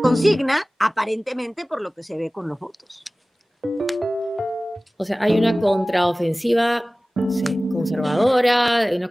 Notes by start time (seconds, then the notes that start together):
Already playing: A#4
0.04 E3 A#3 C4 D4 A4
3.64 D4 B4
3.80 F4 D5
4.02 G4 E5
4.39 A4 F5
5.29 F3 D4 E4 G#4 E5
5.67 G#5
7.16 G3 B3 C4 A4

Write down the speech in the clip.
consigna, aparentemente por lo que se ve con los votos. O sea, hay una contraofensiva conservadora, una